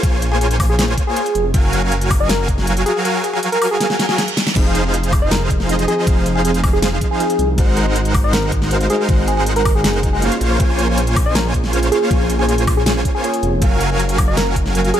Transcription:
0.03 A#1 A#3 F4 C#5 G#5, kick, closed hi-hat
0.22 closed hi-hat
0.32 A#3 F4 G#4 C5 C#5 G#5
0.41 G#4, closed hi-hat
0.51 closed hi-hat
0.60 kick, open hi-hat, high woodblock
0.70 G#4
0.79 G#4, snare, closed hi-hat
0.98 kick, closed hi-hat
1.07 G#4
1.16 G#4, closed hi-hat
1.26 closed hi-hat
1.35 F1, closed hi-hat
1.54 F#1 F#3 F#4 A#4 F5 G#5, kick, closed hi-hat
1.73 closed hi-hat
1.82 F#3 F#4 A#4 F5 G#5
1.92 closed hi-hat
2.01 closed hi-hat
2.11 kick, open hi-hat, high woodblock
2.20 D#5
2.29 A#4, snare, closed hi-hat
2.48 kick, closed hi-hat
2.58 snare
2.67 F#3 F#4 A#4 F5 G#5, closed hi-hat
2.77 closed hi-hat
2.86 G#4, closed hi-hat
3.05 F#3 F#4 A#4 F5 G#5, closed hi-hat
3.24 G#4, closed hi-hat
3.33 F#3 F#4 G#4 A#4 F5 G#5
3.43 closed hi-hat
3.52 A#4, closed hi-hat
3.62 open hi-hat, high woodblock
3.71 G#4
3.80 snare, closed hi-hat, reverse cymbal
3.90 snare
3.99 snare, closed hi-hat
4.09 G#4, snare
4.18 G#4, snare, closed hi-hat
4.28 closed hi-hat
4.37 snare, closed hi-hat
4.47 snare
4.54 F1 F3 C4 D#4 G#4 C5 F5, kick, closed hi-hat, crash
4.75 closed hi-hat
4.84 F3 D#4 G#4 C5 F5
4.94 closed hi-hat
5.03 closed hi-hat
5.13 kick, open hi-hat, high woodblock
5.22 D#5
5.31 A#4, snare, closed hi-hat
5.50 kick, closed hi-hat
5.60 snare
5.68 F3 C4 D#4 G#4 C5 D#5, closed hi-hat
5.79 closed hi-hat
5.88 G#4, closed hi-hat
6.05 F1 F3 C4 D#4, kick, closed hi-hat
6.09 G#4
6.26 closed hi-hat
6.35 F3 D#4 G#4 C5 F5
6.45 G#4, closed hi-hat
6.54 closed hi-hat
6.64 kick, open hi-hat, high woodblock
6.73 G#4
6.82 G#4, snare, closed hi-hat
7.01 kick, closed hi-hat
7.11 G#4
7.19 F3 C4 D#4 G#4, closed hi-hat
7.30 closed hi-hat
7.39 C2, closed hi-hat
7.56 G#1 G#3 D#4 F#4 A#4 C5 F#5, kick, closed hi-hat
7.77 closed hi-hat
7.86 G#3 D#4 A#4 C5 F#5
7.96 closed hi-hat
8.05 closed hi-hat
8.14 kick, open hi-hat, high woodblock
8.24 D#5
8.33 A#4, snare, closed hi-hat
8.52 kick, closed hi-hat
8.62 snare
8.70 G#3 D#4 F#4 A#4 C5 F5, closed hi-hat
8.81 closed hi-hat
8.90 G#4, closed hi-hat
9.07 G#1 G#3 D#4 F#4 C5, kick, closed hi-hat
9.28 G#4, closed hi-hat
9.37 G#3 D#4 G#4 A#4 C5 F#5
9.46 closed hi-hat
9.56 A#4, closed hi-hat
9.65 kick, open hi-hat, high woodblock
9.75 G#4
9.84 F#1, snare, closed hi-hat
10.03 kick, closed hi-hat
10.13 G#4
10.21 A#3 C#4 F4 G#4 C5 C#5 F5, closed hi-hat
10.32 closed hi-hat
10.41 A#1, closed hi-hat
10.58 A#1 A#3 C#4 F4 G#4 C5, kick, closed hi-hat
10.79 closed hi-hat
10.88 A#3 F4 C5 C#5 G#5
10.98 closed hi-hat
11.07 closed hi-hat
11.16 kick, open hi-hat, high woodblock
11.26 D#5
11.35 A#4, snare, closed hi-hat
11.54 kick, closed hi-hat
11.64 snare
11.72 A#3 C#4 F4 G#4 C5 C#5 F5, closed hi-hat
11.83 closed hi-hat
11.92 G#4, closed hi-hat
12.09 A#1 A#3 C#4 F4 G#4 C5 C#5 G#5, kick, closed hi-hat
12.30 closed hi-hat
12.39 A#3 F4 G#4 C5 C#5 G#5
12.49 G#4, closed hi-hat
12.58 closed hi-hat
12.67 kick, open hi-hat, high woodblock
12.77 G#4
12.86 G#4, snare, closed hi-hat
13.05 kick, closed hi-hat
13.15 G#4
13.23 A#3 F4 G#4 C#5, closed hi-hat
13.34 closed hi-hat
13.43 F1, closed hi-hat
13.60 F#1 F#3 C#4 F#4 A#4 F5 G#5, kick, closed hi-hat
13.80 closed hi-hat
13.90 F#3 F#4 A#4 F5 G#5
13.99 closed hi-hat
14.09 closed hi-hat
14.18 kick, open hi-hat, high woodblock
14.28 D#5
14.37 A#4, snare, closed hi-hat
14.56 kick, closed hi-hat
14.66 snare
14.74 F#3 C#4 F#4 A#4 F5 G#5, closed hi-hat
14.85 closed hi-hat
14.94 G#4, closed hi-hat

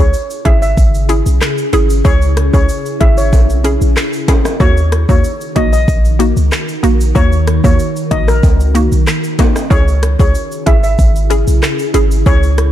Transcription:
Already playing: C#3 C#4 E4 G#4
0.00 C#2 C#4 E4 G#4 C#5
0.13 shaker
0.30 shaker
0.45 G#1 C#4 E4 G#4 E5, kick, closed hi-hat, shaker
0.62 E5, shaker
0.77 G#1, kick, shaker
0.94 shaker
1.09 C#4 E4 G#4, closed hi-hat, shaker
1.26 B1, shaker
1.41 cross-stick, clap, shaker
1.58 shaker
1.73 G#1 C#4 E4 G#4, closed hi-hat, shaker
1.90 shaker
2.05 C#2 C#4 E4 G#4 C#5, kick, shaker
2.22 shaker
2.37 cross-stick, closed hi-hat, shaker
2.53 C#2 C#4 E4 G#4 C#5, kick, shaker
2.69 shaker
2.86 shaker
3.00 G#1 C#4 E4 G#4 E5, kick, closed hi-hat, shaker
3.18 C#5, shaker
3.33 B1, kick, high timbale, shaker
3.50 shaker
3.64 C#4 E4 G#4, closed hi-hat, shaker
3.81 A#1, shaker
3.96 cross-stick, clap, shaker
4.13 shaker
4.28 C#4 E4 G#4, kick, closed hi-hat, high timbale, shaker
4.45 cross-stick, high timbale, shaker
4.60 D#2 D#3 A#3 D#4 F#4 A#4 C#5, kick, shaker
4.77 shaker
4.92 cross-stick, closed hi-hat, shaker
5.09 D#2 A#3 D#4 F#4 C#5, kick, shaker
5.24 shaker
5.41 shaker
5.56 A#1 A#3 D#4 F#4 D#5, kick, closed hi-hat, shaker
5.73 D#5, shaker
5.88 A#1, kick, shaker
6.05 shaker
6.19 A#3 D#4 F#4, closed hi-hat, shaker
6.37 C#2, shaker
6.52 cross-stick, clap, shaker
6.68 shaker
6.83 A#1 A#3 D#4 F#4, closed hi-hat, shaker
7.00 shaker
7.15 D#2 A#3 D#4 F#4 C#5, kick, shaker
7.32 shaker
7.47 cross-stick, closed hi-hat, shaker
7.64 D#2 A#3 D#4 F#4 C#5, kick, shaker
7.79 shaker
7.96 shaker
8.11 A#1 A#3 D#4 F#4 D#5, kick, closed hi-hat, shaker
8.28 A#4, cross-stick, shaker
8.43 C#2, kick, high timbale, shaker
8.60 shaker
8.75 A#3 D#4 F#4, closed hi-hat, shaker
8.92 B1, shaker
9.07 cross-stick, clap, shaker
9.24 shaker
9.39 A#3 D#4 F#4, kick, closed hi-hat, high timbale, shaker
9.56 cross-stick, high timbale, shaker
9.70 C#2 C#3 C#4 E4 G#4 C#5, kick, shaker
9.88 shaker
10.03 cross-stick, closed hi-hat, shaker
10.19 C#2 C#4 E4 G#4 C#5, kick, shaker
10.35 shaker
10.52 shaker
10.66 G#1 C#4 E4 G#4 E5, kick, closed hi-hat, shaker
10.84 E5, shaker
10.99 G#1, kick, shaker
11.16 shaker
11.30 C#4 E4 G#4, closed hi-hat, shaker
11.47 B1, shaker
11.63 cross-stick, clap, shaker
11.79 shaker
11.94 G#1 C#4 E4 G#4, closed hi-hat, shaker
12.11 shaker
12.26 C#2 C#4 E4 G#4 C#5, kick, shaker
12.43 shaker
12.58 cross-stick, closed hi-hat, shaker

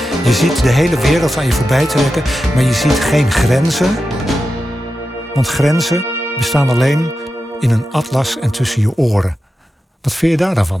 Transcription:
Already playing: A4 A#4 C5 F5 A5 D6
0.12 F2 D4 G4 F5, snare, clap, tambourine
0.25 A#3 D4 F4 A4 C5, snare
0.40 D5, snare, tambourine
0.49 snare
0.57 F1 A3 C4 D#4 F4 A4 C5 F5 A5 D#6, kick, ride bell, tambourine
0.85 ride bell, tambourine
0.95 A3 C4 D#4 F4 G4
1.04 A1 C4 D#4 G4, kick, snare, clap, ride bell, tambourine
1.19 A3 C4 D#4 F4 G4
1.33 clap, ride bell, tambourine
1.51 C2 A3 C4 D#4 F4 A4, kick, ride bell, tambourine
1.80 ride bell, tambourine
1.88 A3 C4 D#4 F4 A4
1.97 A1 C5, snare, clap, ride bell, tambourine
2.11 A3 C4 D#4 F4 C5
2.26 F4 A4 D5, kick, snare, ride bell, tambourine
2.36 snare
2.43 A#1 A#2 A3 A#3 D4 F4 A4 A5 D6, kick, ride bell, tambourine
2.72 ride bell, tambourine
2.80 A3 A#3 D4 F4 C5
2.90 D2, kick, snare, clap, ride bell, tambourine
3.03 A3 A#3 D4 F4 G4
3.18 ride bell, tambourine
3.35 F2 A3 A#3 D4 F4 G4, kick, ride bell, tambourine
3.65 ride bell, tambourine
3.73 A3 A#3 D4 F4 A4
3.83 A1, snare, clap, tambourine
3.95 A3 A#3 D4 F4 G4
4.11 mid tom, tambourine
4.20 floor tom
4.26 A#1 A#3 D4 F4 A#4 D5, snare, clap, floor tom, crash
4.30 F4 A5

